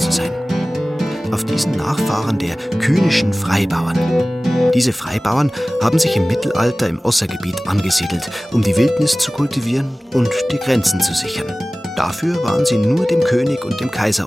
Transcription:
0.00 0.23 E2 medium
0.00 0.13 E3 loud
0.00 0.14 G3 loud
0.00 0.14 B3 loud
0.00 0.13 E4 medium
0.14 0.25 B3 medium
0.14 0.25 E4 medium
0.25 0.72 B2 medium
0.49 0.62 E3 medium
0.49 0.63 G3 medium
0.49 0.63 B3 medium
0.49 0.62 E4 medium
0.63 0.75 B3 soft
0.63 0.74 E4 medium
0.75 0.98 D3 medium
0.99 1.12 D3 medium
0.99 1.12 A3 medium
0.99 1.13 D4 loud
0.99 1.11 E4 loud
1.13 1.24 D4 medium
1.13 1.23 E4 medium
1.24 1.71 A2 medium
1.48 1.61 D3 medium
1.48 1.61 A3 medium
1.48 1.62 D4 medium
1.48 1.61 E4 medium
1.62 1.73 D4 medium
1.62 1.73 E4 medium
1.73 1.96 D3 loud
1.97 2.10 D3 medium
1.97 2.11 A3 loud
1.97 2.11 D4 loud
1.97 2.09 E4 loud
2.11 2.22 D4 medium
2.11 2.22 E4 medium
2.22 2.46 C#3 medium
2.47 2.71 B2 medium
2.72 3.19 A2 loud
2.96 3.09 E3 loud
2.96 3.09 A3 medium
2.96 3.09 C#4 loud
2.96 3.08 E4 loud
3.09 3.21 C#4 soft
3.09 3.20 E4 medium
3.21 3.44 G2 medium
3.45 3.69 F#2 medium
3.70 4.17 E2 medium
3.95 4.08 E3 medium
3.95 4.08 G3 medium
3.95 4.08 B3 medium
3.95 4.07 F#4 loud
4.08 4.20 B3 soft
4.08 4.19 F#4 medium
4.19 4.67 B2 medium
4.44 4.68 E3 medium
4.44 4.68 G3 medium
4.44 4.68 B3 medium
4.44 4.68 F#4 medium
5.07 5.18 D#5 medium
5.18 5.31 E5 medium
5.32 5.43 D5 loud
5.43 5.56 C#5 medium
5.56 5.67 B4 medium
5.68 5.81 C#5 loud
5.81 5.92 B4 loud
5.93 6.05 A4 medium
6.06 6.17 G4 medium
6.17 6.30 A4 medium
6.31 6.42 B4 medium
6.42 6.54 C#5 medium
6.55 6.66 D5 loud
6.66 6.79 C#5 medium
6.79 6.86 E5 loud
7.29 7.40 F#5 loud
7.40 7.53 E5 medium
7.53 7.64 C#5 medium
7.65 7.78 D5 medium
7.78 7.89 E5 loud
7.89 8.02 F#5 loud
8.03 8.14 G5 loud
8.14 8.27 F#5 medium
8.27 8.39 E5 loud
8.39 8.51 D5 medium
8.52 8.63 C#5 loud
8.63 8.76 B4 medium
8.76 8.87 C#5 loud
8.88 9.01 E5 medium
9.01 9.12 C#5 medium
9.13 9.26 B4 medium
9.26 9.37 D5 loud
9.38 9.50 E5 medium
9.51 9.62 C#5 medium
9.62 9.85 D5 medium
10.12 10.25 B4 medium
10.25 10.36 C#5 loud
10.36 10.49 D5 medium
10.50 10.61 E5 loud
10.61 10.74 F#5 loud
10.75 10.86 E5 loud
10.86 10.99 F#5 loud
11.00 11.10 G5 loud
11.11 11.24 F#5 medium
11.24 11.35 A4 medium
11.36 11.48 D5 medium
11.48 11.59 F#5 loud
11.60 11.73 G5 loud
11.73 11.84 E5 loud
11.84 11.97 F#5 loud
11.98 12.09 D#5 loud
12.09 12.22 E5 loud
12.23 12.34 G4 medium
12.34 12.47 B4 loud
12.48 12.58 E5 loud
12.59 12.71 D5 medium
12.72 12.83 C#5 medium
12.83 12.96 B4 medium
12.97 13.08 A4 loud
13.08 13.21 B4 medium
13.22 13.28 D5 loud
13.46 13.57 E5 loud
13.57 13.70 D5 loud
13.71 13.82 D#5 loud
13.82 13.95 E5 medium
13.95 14.06 F#5 loud

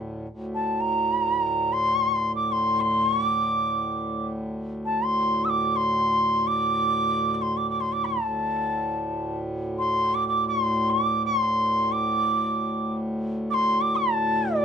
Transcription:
0.00 0.27 D2 medium
0.00 0.27 A2 medium
0.29 8.18 D2 medium
0.29 8.18 A2 medium
0.54 0.82 A5 medium
0.80 1.74 A#5 medium
1.73 2.34 C6 medium
2.35 2.53 D6 medium
2.52 2.80 C6 medium
2.80 3.07 C6 medium
3.07 3.24 C#6 medium
3.24 4.27 D6 medium
4.85 5.06 A5 medium
5.04 5.46 C6 medium
5.44 5.50 E6 medium
5.49 5.77 D6 medium
5.76 6.48 C6 medium
6.47 7.34 D6 medium
7.34 7.43 D6 medium
7.41 7.58 C6 medium
7.57 7.69 D6 medium
7.69 7.82 D6 medium
7.80 7.94 C6 medium
7.92 8.07 D6 medium
8.05 9.38 A5 medium
8.19 14.65 D2 medium
8.19 14.65 A2 medium
9.78 10.15 C6 medium
10.14 10.27 D6 medium
10.28 10.47 D6 medium
10.48 10.91 C6 medium
10.90 11.24 D6 medium
11.25 11.93 C6 medium
11.92 12.93 D6 medium
13.50 13.82 C6 medium
13.50 13.55 D6 medium
13.81 13.97 D6 medium
13.96 14.56 A5 loud
14.55 14.65 D5 medium

